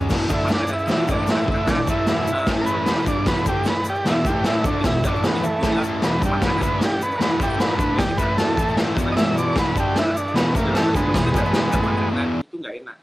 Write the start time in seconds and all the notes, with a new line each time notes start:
Already playing: G#3 C#4
0.09 E2 B2 E3, kick, snare, crash, shaker
0.29 D3 A3 D4 D#4, kick, shaker
0.34 E4
0.48 muted distorted electric guitar stroke, snare, crash, shaker
0.53 D4
0.67 shaker
0.73 E4
0.79 shaker
0.87 E2 B2 E3 D#4, snare, crash, shaker
0.92 E4
1.07 A2 E3 A3, kick, shaker
1.12 D4
1.27 snare, crash, shaker
1.31 E4
1.47 D3 A3 D4, kick
1.51 E4
1.67 E2 B2 D4, kick, snare, crash, shaker
1.87 A2 E3 A3 E4, kick, shaker
2.07 E2 B2 E3 E4, snare, crash, shaker
2.27 muted distorted electric guitar stroke, shaker
2.37 shaker
2.47 A2 E3 A3, kick, snare, crash, shaker
2.61 A#4
2.66 B4, shaker
2.86 E2 B2 E3, snare, crash, shaker
3.06 G2 D3 G3 D5, kick, shaker
3.26 E2 B2 E3 B4, kick, snare, crash, shaker
3.46 D3 A3 D4 G4, kick, shaker
3.65 muted distorted electric guitar stroke, snare, crash, shaker
3.70 B4
3.85 shaker
3.90 G4
3.95 shaker
4.05 E2 B2 E3, snare, crash, shaker
4.10 E4
4.25 A2 E3 A3 G4, kick, shaker
4.44 E4, snare, crash, shaker
4.64 D3 A3 D4, kick, shaker
4.84 E2 B2 E4, kick, snare, crash, shaker
5.04 A2 E3 A3 D4, kick, shaker
5.15 shaker
5.24 E2 B2 E3, snare, crash, shaker
5.28 B3
5.43 E3 A3, muted distorted electric guitar stroke, shaker
5.62 A2 E3 A3, kick, snare, crash, shaker
5.83 shaker
6.02 E2 B2 E3 B4, snare, crash, shaker
6.21 G2 D3 G3, kick, shaker
6.26 G4
6.41 E2 B2 E3, kick, snare, crash, shaker
6.45 B4
6.61 D3 A3 D4 B4, kick, shaker
6.81 muted distorted electric guitar stroke, snare, crash, shaker
6.85 G4
7.01 B4, shaker
7.11 shaker
7.18 E2 B2 A#4, snare, crash, shaker
7.22 E3 B4
7.39 A2 E3 A3 G4, kick, shaker
7.60 B4, snare, crash, shaker
7.73 A#4
7.78 D3 A3 D4 B4, kick, shaker
7.98 E2 B2 G4, kick, snare, crash, shaker
8.18 A2 E3 A3 B4, kick, shaker
8.37 E2 B2 E3 A4, snare, crash, shaker
8.57 A2 E3 A3, kick, shaker
8.68 shaker
8.77 snare, crash, shaker
8.97 E2 B2 E3, kick, shaker
9.12 D#5
9.17 E5, snare, crash, shaker
9.38 D5, shaker
9.56 E2 B2 E3 B4, kick, snare, crash, shaker
9.75 D3 A3 D4, kick, shaker
9.80 G4
9.96 E4, muted distorted electric guitar stroke, snare, crash, shaker
10.16 D4, shaker
10.27 shaker
10.34 E2 B2 E3 B3, snare, crash, shaker
10.55 A2 E3 A3 A#3, kick, shaker
10.75 A3, snare, crash, shaker
10.95 D3 G#3 A3 B3 D4, kick, shaker
11.14 E2 B2, kick, snare, crash, shaker
11.33 A2 E3 A3, kick, shaker
11.45 shaker
11.54 E2 B2 E3, snare, crash, shaker
11.72 A2 E3 A3, kick, shaker
11.83 shaker
12.12 E2 B2 E3